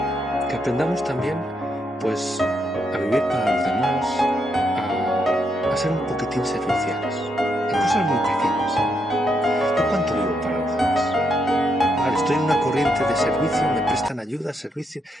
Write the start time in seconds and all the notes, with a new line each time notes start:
Already playing: C#2 G#5
0.33 C#4 F4
0.77 G#3 C#4 F4
1.19 G#2
1.61 C#4 F4
2.01 G#3 C#4 F4
2.39 F#2 D#5
2.74 A#3 C#4 F#4 C#5
3.12 A#3 C#4 F#4 D#5
3.30 F#5
3.47 F2 F5
3.65 F#5
3.83 B3 C#4 G#4 G#5
4.02 A#5
4.19 B3 C#4 G#4 G#5
4.54 F#2 F#5
4.90 A#3 C#4 F#4 F5
5.08 C#5
5.26 A#3 C#4 F#4 D#5
5.63 C#2 C#5
6.00 A#3 C#4 F#4
6.36 A#3 C#4 F#4
6.69 G#2 F5
7.03 G#3 B3 D#4 D#5
7.38 G#3 B3 D#4 F5
7.74 G2 G5
7.90 G#5
8.08 A#3 C#4 D#4 A#5
8.24 B5
8.42 A#3 C#4 D#4 A#5
8.59 G5
8.77 G#2 G#5
9.10 G#3 B3 G#4 F#5
9.27 D#5
9.44 G#3 B3 G#4 F5
9.61 C#5
9.77 D#2 D#5
10.12 G#3 B3 G#4
10.46 G#3 B3 G#4
10.79 F#2 F#5
10.96 D#5
11.14 C#3 A#3 A#4 F5
11.31 G#5
11.47 C#3 A#3 A#4 F#5
11.80 F#2 G#5
11.98 A#5
12.15 D#3 A#3 A#4 B5
12.32 A#5
12.50 D#3 A#3 A#4 G#5
12.76 F#5
12.85 G#1 F5
13.01 C#5
13.19 D#3 B3 G#4 D#5
13.53 D#3 B3 G#4 F#5
13.87 G#1 G#5
14.03 A#5